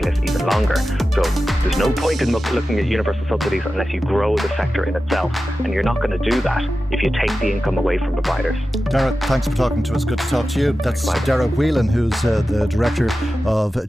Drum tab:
CC |----------------|x---------------|----------------|----------------|
HH |xxoxxxoxxxooxxox|----------------|----------------|----------------|
CP |----x-----x-x---|----x-------x---|----x-----x-x---|----x-------x---|
T2 |--oo-----------o|--o----o----o---|-o----o----o----|o----o----o----o|
BD |o---o---o---o---|----------------|----------------|----------------|

CC |----------------|----------------|----------------|
HH |----------------|----------------|----------------|
CP |----x-----x-x---|----x-------x---|----x-----x-x---|
T2 |----o----o----o-|--o----o----o---|-o----o----o----|
BD |----------------|----------------|----------------|